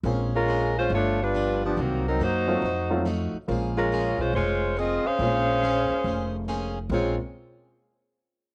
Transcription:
X:1
M:4/4
L:1/8
Q:"Swing" 1/4=140
K:Bbm
V:1 name="Saxophone section"
z [A,DFB]2 [A,DFc] [=A,=DF_d] [=G,=DF=B]2 [F,=B,D=G] | [E,B,CG] [G,CEB] [B,EGc]4 z2 | z [A,DFB]2 [A,DFc] [A,Fcd]2 [CFAe] [DAcf]- | [DAcf]6 z2 |
[A,CFd] z6 z |]
V:2 name="Steel-string acoustic guitar"
[B,DAc] z [B,DAc] z [=G,,F,=B,=D] z [G,,F,B,D] z | [C,G,B,E] z [C,G,B,E] z [F,=A,EG] z [F,A,EG] z | [B,DAc] z [B,DAc] z [B,DAc] z [B,DAc] z | [B,DAc] z [B,DAc] z [B,DAc] z [B,DAc] z |
[B,DAc] z6 z |]
V:3 name="Grand piano"
[A,B,CDF] z6 z | z3 [G,=A,CEF] z [G,A,CEF] z2 | [A,B,DFc]4- [A,B,DFc] z3 | [A,B,DFc]4- [A,B,DFc] z3 |
[A,B,CDF] z6 z |]
V:4 name="Upright bass" clef=bass
B,,,4 =G,,,4 | C,,2 G,,2 F,,3 z | B,,,3 _C,, F,,,3 z | B,,,3 z F,,,4 |
B,,, z6 z |]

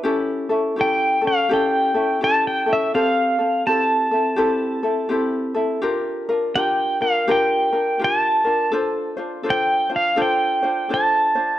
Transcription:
X:1
M:4/4
L:1/8
Q:"Swing" 1/4=83
K:Dm
V:1 name="Pedal steel guitar"
z2 g f g2 (3a g e | f2 a4 z2 | z2 g f g2 a2 | z2 g f g2 a2 |]
V:2 name="Ukulele"
[^CEGA] [CEA] [CEGA] [CA] [CEGA] [CEA] [CEGA] [CEA] | [CGA] [CA] [CEGA] [CEA] [CEGA] [CEA] [CEGA] [CEA] | [DFGB] [DFB] [DFGB] [DFB] [DFGB] [DFB] [DFGB] [DFB] | [DFAc] [DFc] [DFAc] [DFc] [DFAc] [DFc] [DFAc] [DFc] |]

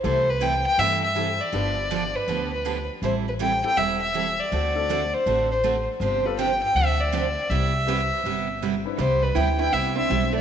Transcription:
X:1
M:4/4
L:1/16
Q:"Swing" 1/4=161
K:C
V:1 name="Fiddle"
c2 B2 g2 g2 e2 e4 d2- | d6 B4 B4 z2 | c2 B2 g2 g2 e2 e4 d2- | d6 c4 c4 z2 |
c2 B2 g2 g2 e2 d6 | e12 z4 | c2 B2 g2 g2 e2 e4 d2 |]
V:2 name="Upright piano"
[CEGA]2 z8 z2 [CEGA]2 z2 | [DFGB]8- [DFGB]2 z6 | z6 [CEGA]2 z8 | z2 [CD^FA]6 z8 |
z2 [CFGA]6 z8 | z4 [CEGB]6 z4 [CDEB]2 | z6 [CDEB]2 z2 [CDEc]6 |]
V:3 name="Hollow-body jazz guitar"
z16 | z16 | z16 | z16 |
z16 | z16 | G,2 G,2 E2 E2 C2 C4 A,2 |]
V:4 name="Steel-string acoustic guitar"
[C,E,A,EA]2 z2 [C,E,A,EA] z3 [C,E,A,EA]2 z2 [C,E,A,EA] z3 | [D,F,B,DG]2 z2 [D,F,B,DG] z3 [D,F,B,DG]2 z2 [D,F,B,DG] z3 | [E,G,CEA]2 z2 [E,G,CEA] z3 [E,G,CEA]2 z2 [E,G,CEA] z3 | [D,A,C^FA]2 z2 [D,A,CFA] z3 [D,A,CFA]2 z2 [D,A,CFA] z3 |
[C,F,CDG]2 z2 [C,F,CDG] z3 [C,F,CDG]2 z2 [C,F,CDG] z3 | [C,G,B,EG]2 z2 [C,G,B,EG] z3 [C,G,B,EG]2 z2 [C,G,B,EG] z3 | [C,G,B,EG]2 z2 [C,G,B,EG] z3 [C,G,B,EG]2 z2 [C,G,B,EG] z3 |]
V:5 name="Upright bass" clef=bass
C,,8 G,,8 | G,,,8 D,,8 | A,,,8 E,,,8 | D,,8 A,,,8 |
G,,,8 D,,8 | C,,8 G,,,8 | C,,4 D,,4 C,,4 B,,,4 |]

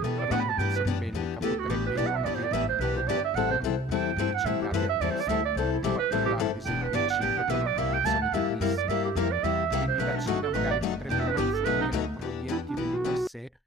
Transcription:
X:1
M:4/4
L:1/8
Q:"Swing" 1/4=217
K:Em
V:1 name="Clarinet"
A d (3f b a g B z2 | z2 A F G B (3d f e | (3d c d e c B c d e | f c z2 g3 f |
e G B e (3d c d e d | c E G B c G z2 | g B d f g f e d | e g a f e G _B d |
e G _B d e3 c | B D F A B d z2 | (3g e B G A B ^D z2 | z8 |]
V:2 name="Clarinet"
z8 | z8 | z8 | z8 |
z8 | z8 | z8 | z8 |
z8 | z8 | z8 | z2 E D E F3 |]
V:3 name="Steel-string acoustic guitar"
[E,B,DG] z [E,B,DG] z [E,B,DG] z [E,B,DG] z | [E,B,DG] z [E,B,DG] z [E,B,DG] z [E,B,DG] z | [E,B,DG] z [E,B,DG] z [E,B,DG] z [E,B,DG] z | [E,G,CEA] z [E,G,CEA] z [E,G,CEA] z [E,G,CEA] z |
[E,G,CEA] z [E,G,CEA] z [E,G,CEA] z [E,G,CEA] z | [E,G,CEA] z [E,G,CEA] z [E,G,CEA] z [E,G,CEA] z | [E,B,DG] z [E,B,DG] z [E,B,DG] z [E,B,DG] z | [C,G,_B,EG] z [C,G,B,EG] z [C,G,B,EG] z [C,G,B,EG] z |
[C,G,_B,EG] z [C,G,B,EG] z [C,G,B,EG] z [C,G,B,EG] z | [B,,F,A,^DF] z [B,,F,A,DF] z [B,,F,A,DF] z [B,,F,A,DF] z | [E,B,DG] z [E,B,DG] z [B,,F,A,^DF] z [B,,F,A,DF] z | [E,B,DG] z [E,B,DG] z [E,B,DG] z [E,B,DG] z |]
V:4 name="Upright bass" clef=bass
B,,2 A,,2 G,,2 F,,2 | E,,2 D,,2 A,,,2 B,,,2 | G,,,2 A,,,2 B,,,2 G,,,2 | A,,,2 C,,2 E,,2 G,,2 |
A,, z F,,2 E,, z D,,2 | C,,2 B,,, z A,,,2 G,,,2 | E,,,2 G,,,2 A,,, z B,,,2 | C,,2 D,,2 E,, z F,,2 |
G,,2 =F,,2 E,,2 C,,2 | B,,,2 G,,,2 A,,,2 F,,,2 | E,,,2 G,,,2 B,,,2 D,,2 | E,,4 B,,,4 |]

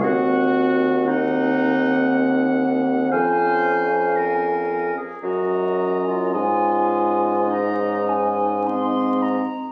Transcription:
X:1
M:3/4
L:1/16
Q:1/4=56
K:Db
V:1 name="Flute"
g4 g8 | a6- a z b4 | a4 b2 a2 c'2 b2 |]
V:2 name="Oboe"
g4 g8 | f6- f z e4 | e4 e4 e2 z2 |]
V:3 name="Clarinet"
G4 E6 z2 | c4 B3 A G3 F | F4 E4 z4 |]
V:4 name="French horn"
C4 C8 | D6- D z D4 | D4 D4 C2 z2 |]
V:5 name="Bassoon" clef=bass
E,,12 | F,,6- F,, z G,,4 | A,,8- A,,2 z2 |]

